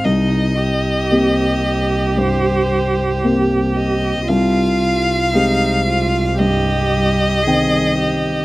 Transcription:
<<
  \new Staff \with { instrumentName = "Violin" } { \time 4/4 \key aes \major \tempo 4 = 57 ees''2 c''4 r8 ees''8 | f''2 ees''2 | }
  \new Staff \with { instrumentName = "Cello" } { \time 4/4 \key aes \major ees'8 g'2.~ g'8 | f'4 ees'8 f'8 g'4 aes'8 g'8 | }
  \new Staff \with { instrumentName = "Upright piano" } { \time 4/4 \key aes \major c,4 <bes c' g'>4 g,4 <bes c' g'>4 | c,4 <aes c' g'>4 g,4 <ees c' g''>4 | }
  \new Staff \with { instrumentName = "Double bass" } { \clef bass \time 4/4 \key aes \major c,1 | c,1 | }
>>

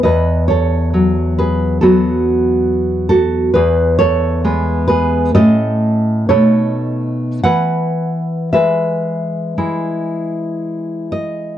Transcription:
\new Staff \with { instrumentName = "Nylon-string guitar" } { \time 4/4 \key e \major \tempo 4 = 65 << { <b' dis''>8 <a' cis''>4 <gis' b'>8 <fis' a'>4. <fis' a'>8 | <gis' b'>8 <a' cis''>4 <gis' b'>8 <a' dis''>4 <a' cis''>4 | <b' fis''>4 <b' e''>2 r8 dis''8 | } \\ { e,4 fis4 <fis b>2 | e,4 <gis b>4 <a, a cis'>4 <b, a dis'>4 | e4 gis4 <gis e'>2 | } >> }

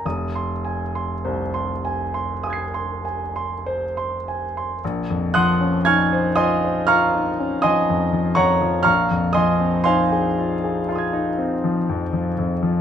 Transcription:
<<
  \new Staff \with { instrumentName = "Grand piano" } { \time 4/4 \key bes \minor \tempo 4 = 59 << { r2 <aes'' ees''' aes''' c''''>2 | r1 | r2 <f'' c''' ees''' aes'''>2 | } \\ { ees'''16 c'''16 aes''16 c'''16 c''16 c'''16 aes''16 c'''16 ees'''16 c'''16 aes''16 c'''16 c''16 c'''16 aes''16 c'''16 | r8 <ges'' c''' ees''' ges'''>8 <aes'' des''' f''' aes'''>8 <ees'' aes'' c''' ees'''>8 <f'' bes'' des''' f'''>8. <ees'' aes'' c''' ees'''>8. <des'' ges'' bes'' des'''>8 | <f'' bes'' des''' f'''>8 <ees'' aes'' c''' ees'''>8 <c'' f'' aes'' c'''>2~ <c'' f'' aes'' c'''>8 r8 | } >> }
  \new Staff \with { instrumentName = "Grand piano" } { \clef bass \time 4/4 \key bes \minor f,,4 c,2. | bes,,16 f,16 f16 des'16 ees'16 c''16 f'16 c''16 f'16 ees'16 des'16 f16 f,16 f16 f,16 f16 | bes,,16 f,16 f16 c'16 ees'16 aes'16 f'16 aes'16 f'16 ees'16 c'16 f16 f,16 f16 f,16 f16 | }
>>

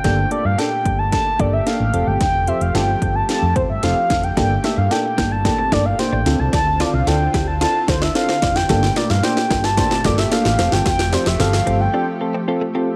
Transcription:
<<
  \new Staff \with { instrumentName = "Soft synth lead" } { \time 4/4 \key g \minor \tempo 4 = 111 g''8 d''16 f''16 g''8. a''16 a''8 d''16 e''16 f''8. g''16 | g''8 e''16 f''16 g''8. a''16 a''8 c''16 e''16 f''8. g''16 | g''8 e''16 f''16 g''8. a''16 a''8 d''16 f''16 g''8. a''16 | a''8 d''16 f''16 g''8. a''16 a''8 c''16 e''16 f''8. g''16 |
g''8 d''16 f''16 g''8. a''16 a''8 d''16 e''16 f''8. g''16 | g''8 c''16 e''16 f''8. g''16 g''8 r4. | }
  \new Staff \with { instrumentName = "Synth keys" } { \time 4/4 \key g \minor <bes d' g' a'>8 <bes d' g' a'>8 <bes d' g' a'>8 <bes d' g' a'>8 <bes d' g' a'>8 <bes d' g' a'>8 <bes d' g' a'>8 <c' f' g' a'>8~ | <c' f' g' a'>8 <c' f' g' c''>8 <c' f' g' a'>8 <c' f' g' a'>8 <c' f' g' a'>8 <c' f' g' a'>8 <c' f' g' a'>8 <c' f' g' a'>8 | <bes d' g' a'>8 <bes d' g' a'>8 <bes d' g' a'>8 <bes d' g' a'>8 <bes d' g' a'>8 <bes d' g' a'>8 <bes d' g' c''>8 <c' d' f' a'>8~ | <c' d' f' a'>8 <c' d' f' a'>8 <c' d' f' a'>8 <c' d' f' a'>8 <c' d' f' a'>8 <c' d' f' a'>8 <c' d' f' a'>8 <c' d' f' g'>8 |
<bes d' g' a'>8 <bes d' g' bes'>8 <bes d' g' c''>8 <bes d' g' a'>8 <bes d' g' c''>8 <bes d' g' a'>8 <bes d' g' a'>8 <c' f' g' a'>8~ | <c' f' g' a'>8 <c' f' g' c''>8 <c' f' g' a'>8 <c' f' g' a'>8 <c' f' g' a'>8 <c' f' g' a'>8 <c' f' g' a'>8 <c' f' g' a'>8 | }
  \new Staff \with { instrumentName = "Clean electric guitar" } { \time 4/4 \key g \minor r1 | r1 | g16 r16 a16 r8. bes16 r8 c'16 d'16 r8 d'16 c'16 r16 | d'16 r16 f'16 r8. g'16 r16 f'16 r8 d'16 r16 c'16 d'16 r16 |
g16 r16 a16 r8. bes16 r8 c'16 d'16 r8 d'16 c'16 r16 | f'16 r16 d'16 r8. c'16 r16 d'16 r8 c'16 r16 a16 c'16 r16 | }
  \new Staff \with { instrumentName = "Analog synth pad" } { \clef bass \time 4/4 \key g \minor << { <a g'>1~ | <a g'>1~ | <a g'>2.~ <a g'>8 <c' f'>8~ | <c' f'>1 |
<a g'>1~ | <a g'>1 | } \\ { bes,2.~ bes,8 f8~ | f1 | bes,2.~ bes,8 d8~ | d1 |
bes,2.~ bes,8 f8~ | f1 | } >> }
  \new Staff \with { instrumentName = "Fretless electric bass" } { \clef bass \time 4/4 \key g \minor g,,8 r16 g,16 r8 g,,8. r16 g,,8 r16 a,,16 f,,16 g,,16 | f,,8. f,,16 g,,8 g,,8 r16 f,16 f,,16 g,,16 f,,16 r16 f,,8 | g,,8 r16 g,16 r8 g,,8. r16 g,,8 r16 a,,16 d,16 c,16 | d,8. c,16 d,8 d,8. r16 d,8 r8 f,,8 |
g,,8 r16 g,16 r8 g,,8. r16 g,,8 r16 a,,16 f,,16 g,,16 | f,,8. f,,16 g,,8 g,,8 r2 | }
  \new DrumStaff \with { instrumentName = "Drums" } \drummode { \time 4/4 <hh bd sn>8 hh8 <hh sn>8 <hh bd>8 <hh bd sn>8 <hh bd>8 <hh sn>8 hh8 | <hh bd sn>8 hh16 hh16 <hh sn>8 <hh bd>8 <hh sn>8 <hh bd>8 <hh sn>8 <hh bd sn>16 hh16 | <hh bd sn>8 <hh sn>8 <hh sn>8 <hh bd sn>8 <hh bd sn>8 <hh bd sn>8 <hh sn>8 <hh sn>8 | <hh bd sn>8 <hh sn>8 <hh sn>8 <hh bd sn>8 <hh sn>8 <hh bd sn>16 sn16 <hh sn>16 sn16 <hh bd sn>16 sn16 |
<hh bd sn>16 sn16 <hh sn>16 sn16 <hh sn>16 sn16 <hh bd sn>16 sn16 <hh bd sn>16 sn16 <hh bd sn>16 sn16 <hh sn>16 sn16 <hh sn>16 sn16 | <hh bd sn>16 sn16 <hh sn>16 <hh sn>16 <hh sn>16 sn16 hh8 r4 r4 | }
>>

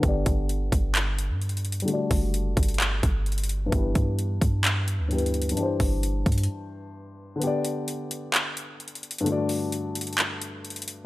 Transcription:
<<
  \new Staff \with { instrumentName = "Grand piano" } { \time 4/4 \key g \major \tempo 4 = 130 <d b g' d''>1 | <d g a fis' d''>1 | <g, e b g' b'>2. <g, e b g' b'>4 | <g, e d' g' c''>1 |
<d b g' d''>1 | <g, d a fis' d''>1 | }
  \new Staff \with { instrumentName = "808-style bass" } { \clef bass \time 4/4 \key g \major g,,8 g,,4 g,,4~ g,,16 g,4~ g,16 | r8 fis,,4 g,,4 g,,4. | g,,8 g,4 g,4~ g,16 d,4~ d,16 | r8 g,,4 g,8 r2 |
r1 | r1 | }
  \new DrumStaff \with { instrumentName = "Drums" } \drummode { \time 4/4 <hh bd>8 <hh bd>8 hh8 <hh bd>8 <hc hh>8 hh8 \tuplet 3/2 { hh16 hh16 hh16 hh16 hh16 hh16 } | hh8 <hho bd>8 hh8 <hh bd>32 hh32 hh32 hh32 <hc hh>8 <hh bd>8 hh32 hh32 hh32 hh32 hh8 | <hh bd>8 <hh bd>8 hh8 <hh bd>8 <hc hh>8 hh8 \tuplet 3/2 { hh16 hh16 hh16 hh16 hh16 hh16 } | hh8 <hho bd>8 hh8 <hh bd>32 hh32 hh32 hh32 r4 r4 |
hh8 hh8 hh8 hh8 <hc hh>8 hh8 \tuplet 3/2 { hh16 hh16 hh16 hh16 hh16 hh16 } | hh8 hho8 hh8 hh32 hh32 hh32 hh32 <hc hh>8 hh8 hh32 hh32 hh32 hh32 hh8 | }
>>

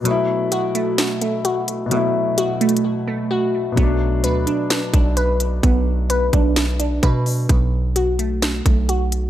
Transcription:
<<
  \new Staff \with { instrumentName = "Synth pluck" } { \time 4/4 \key b \minor \tempo 4 = 129 b,4 fis'8 a4 a8 fis'4 | b,4 fis'8 a4 a8 fis'4 | b4 b'8 d'4 d'8 b'4 | b4 b'8 d'4 d'8 b'4 |
b,4 fis'8 a4 a8 fis'4 | }
  \new Staff \with { instrumentName = "Grand piano" } { \clef bass \time 4/4 \key b \minor <b, fis a e'>1 | <b, fis a e'>1 | <b, fis a d'>1 | r1 |
r1 | }
  \new Staff \with { instrumentName = "808-style bass" } { \clef bass \time 4/4 \key b \minor r1 | r1 | b,,4 d,8 r4 b,,4. | b,,4. b,,4. b,4 |
b,,2~ b,,8 b,,4. | }
  \new DrumStaff \with { instrumentName = "Drums" } \drummode { \time 4/4 hh4 hh8 hh8 <hh sn>8 hh8 hh8 hh8 | hh4 \tuplet 3/2 { hh16 r16 r16 hh16 hh16 hh16 } r4 r4 | <hh bd>4 hh8 hh8 <hh sn>8 <hh bd>8 hh8 hh8 | <hh bd>4 hh8 <hh bd>8 <hh sn>8 hh8 <hh bd>8 hho8 |
<hh bd>4 hh8 hh8 <hh sn>8 <hh bd>8 hh8 hh8 | }
>>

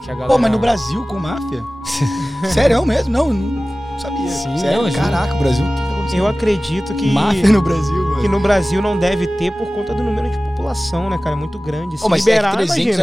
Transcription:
<<
  \new Staff \with { instrumentName = "Flute" } { \time 7/8 \key des \mixolydian \tempo 4 = 85 ces'''16 des'''16 bes''16 ces'''16 des'''16 ces'''16 des'''4 ces'''4 | bes''4 r8 aes''4 f''4 | f''4. r4 aes''4 | des'''4 ces'''8 bes''8. aes''4 ges''16 |
aes''4 bes''8 ces'''8 r8 ces'''4 | }
  \new Staff \with { instrumentName = "Viola" } { \time 7/8 \key des \mixolydian aes'2. r8 | bes'2.~ bes'8~ | bes'2.~ bes'8 | aes'2.~ aes'8~ |
aes'2. r8 | }
  \new Staff \with { instrumentName = "Harp" } { \time 7/8 \key des \mixolydian aes'8 ces'8 aes'8 des'8 f'8 des'8 aes'8 | ces'8 aes'8 des'8 aes'8 des'8 aes'8 des'8 | aes'8 des'8 aes'8 ces'8 aes'8 des'8 aes'8 | ces'8 aes'8 ces'8 aes'8 ces'8 aes'8 ces'8 |
aes'8 ces'8 aes'8 ces'8 aes'8 ces'8 aes'8 | }
  \new Staff \with { instrumentName = "Upright bass" } { \clef bass \time 7/8 \key des \mixolydian des,2.~ des,8 | des,2.~ des,8 | des,2.~ des,8 | des,2.~ des,8 |
des,2.~ des,8 | }
>>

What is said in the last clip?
que a galera... Pô, mas no Brasil com máfia? Sério é mesmo? Não, não sabia. Sim, Sério? não. Caraca, o Brasil, o que, que tá acontecendo? Eu acredito que, Máfia no Brasil, mano. que no Brasil não deve ter por conta do número de população, né, cara? É muito grande. Se Ô, mas liberar, é que 300 imagina.